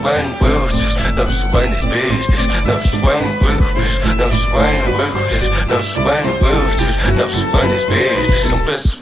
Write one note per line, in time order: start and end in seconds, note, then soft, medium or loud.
0.00 0.14 E2 medium
0.00 0.39 B3 medium
0.00 0.40 E4 medium
0.00 0.16 A4 medium
0.00 0.16 A4 loud
0.15 0.24 E1 medium
0.15 0.24 E2 medium
0.15 0.41 E2 medium
0.15 0.24 B3 medium
0.15 0.43 G4 medium
0.15 0.23 G5 loud
0.39 2.59 A3 medium
0.39 2.59 C4 medium
0.39 2.60 E4 medium
0.39 0.70 C6 loud
0.43 0.52 A1 medium
0.43 0.68 A2 medium
0.43 0.52 A2 medium
0.43 0.52 C4 medium
0.43 0.71 C5 medium
0.43 0.73 C5 loud
0.71 0.79 A1 medium
0.71 0.79 A2 medium
0.71 0.96 A2 medium
0.71 0.80 C4 medium
0.71 0.98 D5 loud
0.71 0.99 D5 medium
0.71 0.98 D6 loud
0.99 1.07 A1 medium
0.99 1.24 A2 medium
0.99 1.07 A2 medium
0.99 1.07 C4 medium
0.99 1.07 E5 medium
0.99 1.26 E5 medium
0.99 1.26 E6 loud
1.26 1.35 A1 medium
1.26 1.52 A2 medium
1.26 1.35 A2 medium
1.26 1.35 C4 medium
1.26 1.53 F#5 medium
1.26 1.54 F#5 loud
1.26 1.34 F#6 loud
1.53 1.62 A1 medium
1.53 1.79 A2 medium
1.53 1.63 A2 medium
1.53 1.62 C4 medium
1.53 1.81 E5 loud
1.53 1.82 E5 medium
1.53 1.81 E6 loud
1.81 1.90 A1 medium
1.81 1.90 A2 medium
1.81 2.07 A2 medium
1.81 1.91 C4 medium
1.81 1.94 D5 medium
1.81 2.09 D5 medium
1.81 2.09 D6 loud
2.09 2.18 A1 medium
2.09 2.17 A2 medium
2.09 2.35 A2 medium
2.09 2.18 C4 medium
2.09 2.36 C5 medium
2.09 2.37 C5 medium
2.09 2.38 C6 loud
2.37 2.45 A1 medium
2.37 2.62 A2 medium
2.37 2.46 A2 medium
2.37 2.46 C4 medium
2.37 2.64 D5 loud
2.37 2.65 D5 loud
2.37 2.65 D6 loud
2.60 3.69 B3 medium
2.60 3.70 D4 medium
2.60 3.71 E4 medium
2.65 2.73 G#1 medium
2.65 2.90 G#2 medium
2.65 2.73 G#2 medium
2.65 2.73 D4 medium
2.65 2.77 E5 medium
2.65 2.92 E5 medium
2.65 2.93 E6 loud
2.92 3.00 G#1 medium
2.92 3.17 G#2 medium
2.92 3.00 G#2 medium
2.92 3.01 D4 medium
2.92 3.06 D5 loud
2.92 3.08 D5 medium
2.92 3.07 D6 loud
3.06 3.20 C5 medium
3.06 3.21 C5 medium
3.06 3.21 C6 loud
3.20 3.28 G#1 medium
3.20 3.45 G#2 medium
3.20 3.28 G#2 medium
3.20 3.28 D4 medium
3.20 3.47 B4 loud
3.20 3.48 B4 medium
3.20 3.47 B5 loud
3.47 3.55 G#1 medium
3.47 3.72 G#2 medium
3.47 3.56 G#2 medium
3.47 3.56 D4 medium
3.47 3.61 A4 medium
3.47 3.60 A4 medium
3.47 3.54 A5 loud
3.61 3.75 B4 loud
3.61 3.74 B4 medium
3.61 3.76 B5 loud
3.71 3.83 A1 medium
3.71 3.83 A2 medium
3.71 4.80 C4 medium
3.71 4.81 E4 medium
3.71 4.02 C5 medium
3.71 4.02 C5 loud
3.75 4.00 A2 medium
3.75 3.83 E4 medium
3.75 4.03 C6 loud
4.02 4.10 A1 medium
4.02 4.11 A2 medium
4.02 4.28 A2 medium
4.02 4.11 E4 medium
4.02 4.30 E5 medium
4.02 4.32 E5 loud
4.02 4.30 E6 loud
4.30 4.38 A1 medium
4.30 4.38 A2 medium
4.30 4.55 A2 medium
4.30 4.39 E4 medium
4.30 4.58 D5 loud
4.30 4.39 D6 loud
4.57 4.66 A1 medium
4.57 4.83 A2 medium
4.57 4.66 A2 medium
4.57 4.66 E4 medium
4.57 4.85 C5 loud
4.57 4.85 C6 loud
4.82 4.93 G1 medium
4.82 5.10 G2 medium
4.82 4.94 G2 medium
4.82 5.91 D4 medium
4.82 5.92 F#4 medium
4.82 5.13 B4 loud
4.86 4.94 F#4 medium
4.86 4.98 B4 loud
4.86 5.13 B5 loud
5.13 5.21 G1 medium
5.13 5.38 G2 medium
5.13 5.21 G2 medium
5.13 5.21 F#4 medium
5.13 5.40 C5 loud
5.13 5.40 C6 loud
5.41 5.49 G1 medium
5.41 5.66 G2 medium
5.41 5.49 G2 medium
5.41 5.49 F#4 medium
5.41 5.53 D5 medium
5.41 5.49 D5 loud
5.41 5.68 D6 loud
5.68 5.76 G1 medium
5.68 5.76 G2 medium
5.68 5.93 G2 medium
5.68 5.77 F#4 medium
5.68 5.95 E5 loud
5.68 5.77 E5 loud
5.68 5.96 E6 loud
5.93 6.04 C2 medium
5.93 6.04 C3 medium
5.93 6.21 C3 medium
5.93 7.02 C4 medium
5.93 7.02 E4 medium
5.93 6.04 E4 medium
5.93 6.23 D5 loud
5.93 6.04 D5 loud
5.93 6.24 D6 loud
6.23 6.32 C2 medium
6.23 6.32 C3 medium
6.23 6.49 C3 medium
6.23 6.31 E4 medium
6.23 6.51 C5 loud
6.23 6.53 C5 loud
6.23 6.52 C6 loud
6.51 6.59 C2 medium
6.51 6.76 C3 medium
6.51 6.60 C3 medium
6.51 6.59 E4 medium
6.51 6.78 A4 loud
6.51 6.80 A4 loud
6.51 6.79 A5 loud
6.78 6.87 C2 medium
6.78 7.03 C3 medium
6.78 6.87 C3 medium
6.78 6.87 E4 medium
6.78 6.86 G4 medium
6.78 7.08 G4 loud
6.78 7.06 G5 loud
7.02 8.10 A3 medium
7.02 8.11 C4 medium
7.02 8.12 E4 medium
7.06 7.14 F#1 loud
7.06 7.31 F#2 medium
7.06 7.14 F#2 loud
7.06 7.14 E4 medium
7.06 7.33 F#4 loud
7.06 7.35 F#4 loud
7.06 7.33 F#5 loud
7.33 7.42 F#1 loud
7.33 7.58 F#2 medium
7.33 7.42 F#2 loud
7.33 7.42 E4 medium
7.33 7.61 A4 loud
7.33 7.62 A4 loud
7.33 7.61 A5 loud
7.61 7.69 F#1 medium
7.61 7.69 F#2 medium
7.61 7.86 F#2 medium
7.61 7.69 E4 medium
7.61 7.90 B4 loud
7.61 7.89 B4 loud
7.61 7.89 B5 loud
7.88 7.97 F#1 medium
7.88 8.13 F#2 medium
7.88 7.96 F#2 medium
7.88 7.97 E4 medium
7.88 8.16 C5 loud
7.88 8.17 C6 loud
8.11 8.70 A3 medium
8.11 8.70 B3 medium
8.11 8.70 D#4 medium
8.16 8.24 B1 loud
8.16 8.41 B2 medium
8.16 8.24 B2 medium
8.16 8.24 D#4 medium
8.16 8.43 B4 loud
8.16 8.44 B5 loud
8.43 8.52 B1 medium
8.43 8.69 B2 medium
8.43 8.52 B2 medium
8.43 8.51 D#4 medium
8.43 8.70 A4 medium
8.43 8.70 A4 loud
8.43 8.70 A5 loud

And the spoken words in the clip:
баню выучишь, научишь баню пиздишь. Научишь баню выкупишь, научишь баню выкуришь Научишь баню выучишь, научишь баню пиздишь. Компрессор